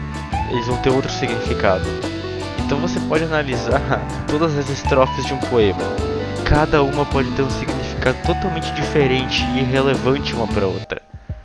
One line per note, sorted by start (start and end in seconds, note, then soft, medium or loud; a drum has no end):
0.00 0.23 D2 medium
0.11 0.29 D3 medium
0.11 0.29 A3 medium
0.11 closed hi-hat medium
0.15 snare soft
0.30 0.80 A1 medium
0.30 0.84 A2 medium
0.30 0.84 E3 loud
0.30 0.51 A5 loud
0.30 kick loud
0.30 snare soft
0.30 closed hi-hat medium
0.54 0.71 B5 medium
0.71 0.89 F#5 medium
0.71 snare soft
0.71 closed hi-hat medium
0.86 1.35 A1 medium
0.86 1.21 A2 medium
0.86 1.22 F#3 medium
0.86 closed hi-hat medium
0.91 1.09 E5 medium
0.91 snare loud
1.10 1.27 F#5 medium
1.25 1.42 A2 medium
1.25 1.43 F#3 medium
1.25 1.97 A3 medium
1.25 1.98 B3 medium
1.25 1.98 C#4 medium
1.25 1.98 E4 medium
1.25 1.98 G4 medium
1.25 1.46 B4 loud
1.25 closed hi-hat medium
1.29 snare soft
1.43 1.93 E2 medium
1.43 1.97 A2 medium
1.43 1.97 E3 loud
1.43 kick loud
1.43 closed hi-hat medium
1.48 1.65 A4 medium
1.48 snare soft
1.66 1.83 B4 medium
1.84 2.02 F#4 medium
1.84 snare soft
1.84 closed hi-hat medium
2.01 2.49 F#1 loud
2.01 2.35 A2 medium
2.01 2.35 E3 loud
2.01 2.21 E4 loud
2.01 snare loud
2.01 closed hi-hat medium
2.24 2.40 F#4 medium
2.38 2.56 A2 medium
2.38 2.56 E3 medium
2.38 2.59 D4 medium
2.38 snare soft
2.38 closed hi-hat medium
2.57 3.06 G1 medium
2.57 3.10 G2 loud
2.57 3.11 D3 loud
2.57 2.77 B3 loud
2.57 kick loud
2.57 snare soft
2.57 closed hi-hat medium
2.78 3.08 B3 loud
2.96 snare soft
2.96 closed hi-hat medium
3.13 3.62 B1 medium
3.13 3.48 G2 medium
3.13 3.48 E3 medium
3.13 snare loud
3.13 closed hi-hat medium
3.52 3.69 G2 medium
3.52 3.70 E3 medium
3.52 4.24 A3 medium
3.52 4.24 B3 medium
3.52 4.24 D4 medium
3.52 4.25 F4 medium
3.52 4.25 G4 medium
3.52 snare soft
3.52 closed hi-hat medium
3.70 4.19 C2 medium
3.70 4.24 G2 medium
3.70 4.24 D3 loud
3.70 kick loud
3.70 snare soft
3.70 closed hi-hat medium
4.09 snare soft
4.09 closed hi-hat medium
4.27 4.75 G1 loud
4.27 4.62 G2 medium
4.27 4.62 D3 loud
4.27 snare loud
4.27 closed hi-hat medium
4.66 4.83 G2 medium
4.66 4.82 D3 medium
4.66 snare soft
4.66 closed hi-hat medium
4.83 5.33 D2 medium
4.83 5.37 D3 medium
4.83 5.37 A3 loud
4.83 5.04 A5 loud
4.83 kick loud
4.83 snare soft
4.83 closed hi-hat medium
5.07 5.23 B5 medium
5.23 5.42 F#5 loud
5.23 snare soft
5.23 closed hi-hat medium
5.40 5.88 F#1 medium
5.40 5.74 D3 medium
5.40 5.74 B3 medium
5.40 snare loud
5.40 closed hi-hat medium
5.44 5.61 E5 loud
5.63 5.80 F#5 medium
5.78 5.95 D3 medium
5.78 6.50 A3 medium
5.78 5.96 B3 medium
5.78 6.51 B3 medium
5.78 6.51 D4 medium
5.78 6.51 F4 medium
5.78 6.51 G4 medium
5.78 5.98 B4 medium
5.78 snare soft
5.78 closed hi-hat medium
5.97 6.46 G1 loud
5.97 6.50 G2 medium
5.97 6.51 D3 medium
5.97 6.17 A4 loud
5.97 kick loud
5.97 snare soft
5.97 closed hi-hat loud
6.20 6.37 B4 medium
6.36 6.55 F4 medium
6.36 snare soft
6.36 closed hi-hat medium
6.54 7.02 B1 loud
6.54 6.88 G2 loud
6.54 6.88 D3 loud
6.54 6.74 E4 loud
6.54 snare loud
6.54 closed hi-hat loud
6.77 6.94 F4 loud
6.91 7.09 G2 medium
6.91 7.09 D3 medium
6.91 7.12 D4 medium
6.91 snare soft
6.91 closed hi-hat medium
7.11 7.59 A1 medium
7.11 7.64 A2 loud
7.11 7.64 E3 loud
7.11 7.31 B3 loud
7.11 kick loud
7.11 snare soft
7.11 closed hi-hat medium
7.32 7.61 A3 medium
7.49 snare soft
7.49 closed hi-hat medium
7.67 8.15 C#2 medium
7.67 8.01 A2 medium
7.67 8.02 F#3 medium
7.67 8.01 A3 medium
7.67 8.01 B3 medium
7.67 8.02 C#4 medium
7.67 8.02 E4 medium
7.67 8.02 G4 medium
7.67 snare loud
7.67 closed hi-hat medium
8.05 8.22 A2 medium
8.05 8.22 F#3 medium
8.05 snare soft
8.05 closed hi-hat medium
8.24 8.72 D2 medium
8.24 8.77 A2 medium
8.24 8.77 E3 medium
8.24 8.98 F#5 loud
8.24 kick loud
8.24 snare soft
8.24 closed hi-hat medium
8.62 snare soft
8.62 closed hi-hat medium
8.81 9.28 C#2 loud
8.81 9.15 A2 medium
8.81 9.15 E3 loud
8.81 9.20 A3 loud
8.81 snare medium
9.00 9.38 G5 loud
9.00 mid tom medium
9.18 9.36 A2 medium
9.18 9.36 E3 medium
9.18 9.36 D4 loud
9.18 floor tom loud
9.38 9.85 D2 medium
9.38 9.90 D3 medium
9.38 9.90 A3 medium
9.38 9.73 B3 medium
9.38 kick loud
9.38 snare soft
9.38 crash loud
9.74 9.92 B3 medium
9.74 snare soft
9.74 closed hi-hat medium
9.93 10.42 D2 medium
9.93 10.28 D3 medium
9.93 10.47 A3 medium
9.93 10.28 B3 medium
9.93 snare loud
9.93 closed hi-hat medium
10.32 10.49 D3 medium
10.32 10.49 B3 medium
10.32 snare soft
10.32 closed hi-hat medium
10.49 10.84 A2 medium
10.49 10.84 D3 medium
10.49 10.59 A3 medium
10.49 10.84 A3 medium
10.49 kick loud
10.49 snare soft
10.49 closed hi-hat medium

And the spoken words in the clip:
eles vão ter outro significado. Então você pode analisar todas as estrofes de um poema. Cada uma pode ter um significado totalmente diferente e relevante uma para outra.